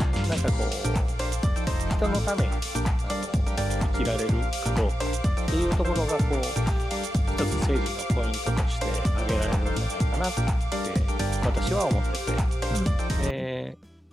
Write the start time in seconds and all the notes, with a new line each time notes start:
Already playing: G3 D4 F4 G4 A#4 C5 D5 F5 C6
0.00 C2, kick, snare, clap, closed hi-hat, shaker
0.13 G2 G3 D4 G4 A#4 F5, snare, closed hi-hat, shaker
0.24 open hi-hat
0.32 snare
0.37 F1, closed hi-hat, shaker
0.48 A#1 A#2 D4 G4 A4 A#4 F5 D6, kick, closed hi-hat, crash, ride, shaker
0.61 G5 D6, shaker
0.72 open hi-hat, ride
0.84 A#1 A#2 D4 G4 A#4 G5, closed hi-hat, shaker
0.96 kick, clap, closed hi-hat, ride, shaker
1.08 closed hi-hat, shaker
1.19 D4 G4 A#4 C5 F5, open hi-hat, ride
1.32 closed hi-hat, shaker
1.43 F1 D5, kick, closed hi-hat, ride, shaker
1.56 F3 D#4 A4 C5 G5, closed hi-hat, shaker
1.67 F1 F3 D#4 A4 C5 D#5, kick, open hi-hat, ride
1.80 closed hi-hat, shaker
1.91 kick, clap, closed hi-hat, ride, shaker
2.04 F3 D#4 A4 C5 F5, shaker
2.15 A1, open hi-hat, ride
2.28 shaker
2.38 A#1 A#2 D4 G4 A#4 F5, kick, closed hi-hat, ride, shaker
2.51 clap, shaker
2.62 open hi-hat, ride
2.75 A#1 A#2 D4 G4 A#4 G5, closed hi-hat, shaker
2.86 kick, clap, closed hi-hat, ride, shaker
2.99 closed hi-hat, shaker
3.10 G3 D4 G4 A#4 D5 F5, open hi-hat, ride
3.23 closed hi-hat, shaker
3.27 F5
3.32 G1 C5, kick, closed hi-hat, ride, shaker
3.46 G3 D4 G4 A#4 G5, closed hi-hat, shaker
3.57 G1 G3 D4 G4 A#4 D5 G5, open hi-hat, ride
3.70 G5, closed hi-hat, shaker
3.81 kick, clap, closed hi-hat, ride, shaker
3.94 G3 D4 G4 A#4 F5, shaker
4.05 A#1, open hi-hat, ride
4.19 shaker
4.29 A#1 A#2 D4 G4 A#4 F5, kick, closed hi-hat, ride, shaker
4.42 shaker
4.53 open hi-hat, ride
4.66 A#1 A#2 D4 G4 A#4 G5, closed hi-hat, shaker
4.77 kick, clap, closed hi-hat, ride, shaker
4.89 closed hi-hat, shaker
5.00 D4 G4 A#4 C5 F5, open hi-hat, ride
5.13 closed hi-hat, shaker
5.24 F1 A4 D5, kick, closed hi-hat, ride, shaker
5.37 F3 D#4 A4 C5 G5, closed hi-hat, shaker
5.48 F1 F3 D#4 A4 C5 D#5, kick, open hi-hat, ride
5.55 D5 G5
5.61 closed hi-hat, shaker
5.72 kick, clap, closed hi-hat, ride, shaker
5.85 F3 D#4 A4 C5 F5, shaker
5.96 A1, open hi-hat, ride
6.08 A4, shaker
6.19 A#1 A#2 D4 G4 A#4 F5, kick, closed hi-hat, ride, shaker
6.32 clap, shaker
6.43 open hi-hat, ride
6.56 A#1 A#2 D4 G4 A#4 G5, closed hi-hat, shaker
6.67 G4, kick, clap, closed hi-hat, ride, shaker
6.80 closed hi-hat, shaker
6.91 G3 D4 G4 A#4 F5, open hi-hat, ride
7.04 closed hi-hat, shaker
7.15 G1, kick, closed hi-hat, ride, shaker
7.27 G3 D4 G4 A#4 G5, closed hi-hat, shaker
7.34 G3 D4 F4 G4 A#4 C5 D5, open hi-hat, ride
7.38 G2
7.45 F5
7.51 D1, closed hi-hat, shaker
7.62 kick, clap, closed hi-hat, ride, shaker
7.75 G3 D4 G4 A#4 F5, shaker
7.86 open hi-hat, ride
7.99 closed hi-hat, shaker
8.10 A#1 A#2 D4 G4 A4 A#4 F5, kick, closed hi-hat, ride, shaker
8.23 shaker
8.28 D6
8.34 open hi-hat, ride
8.39 G5
8.46 A#1 A#2 D4 G4 A#4 G5, closed hi-hat, shaker
8.57 kick, clap, closed hi-hat, ride, shaker
8.70 closed hi-hat, shaker
8.81 D4 G4 A#4 C5 F5, open hi-hat, ride
8.94 closed hi-hat, shaker
9.05 F1 D5, kick, closed hi-hat, ride, shaker
9.18 F3 D#4 A4 C5 G5, closed hi-hat, shaker
9.29 F1 F3 D#4 A4 C5 D#5, kick, open hi-hat, ride
9.42 closed hi-hat, shaker
9.53 kick, clap, closed hi-hat, ride, shaker
9.65 F3 D#4 A4 C5 F5, shaker
9.76 A1, open hi-hat, ride
9.90 shaker
10.00 A#1 A#2 D4 G4 A#4 F5, kick, closed hi-hat, ride, shaker
10.13 clap, shaker
10.24 open hi-hat, ride
10.37 A#1 A#2 D4 G4 A#4 G5, closed hi-hat, shaker
10.48 kick, clap, closed hi-hat, ride, shaker
10.61 closed hi-hat, shaker
10.72 G3 D4 G4 A#4 D5 F5, open hi-hat, ride
10.85 C5, closed hi-hat, shaker
10.95 G1 F5, kick, closed hi-hat, ride, shaker
11.08 G3 D4 G4 A#4 G5, closed hi-hat, shaker
11.19 G1 G3 D4 G4 A#4 D5 G5, open hi-hat, ride
11.32 G5, closed hi-hat, shaker
11.43 kick, clap, closed hi-hat, ride, shaker
11.56 G3 D4 G4 A#4 F5, shaker
11.67 A#1, open hi-hat, ride
11.80 shaker
11.91 A#1 A#2 D4 G4 A#4 F5, kick, closed hi-hat, ride, shaker
12.04 shaker
12.15 open hi-hat, ride
12.27 A#1 A#2 D4 G4 A#4 G5, closed hi-hat, shaker
12.38 kick, clap, closed hi-hat, ride, shaker
12.51 closed hi-hat, shaker
12.62 D4 G4 A#4 C5 F5, open hi-hat, ride
12.75 closed hi-hat, shaker
12.86 F1 A4 D5, kick, closed hi-hat, ride, shaker
12.99 F3 D#4 A4 C5 G5, closed hi-hat, shaker
13.10 F1 F3 D#4 A4 C5 D#5, kick, open hi-hat, ride
13.23 closed hi-hat, shaker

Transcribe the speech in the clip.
なんかこう人のためにあの生きられるかどうかっていうところがこう一つ政治のポイントとして挙げられるんじゃないかなって私は思ってて。うん。で、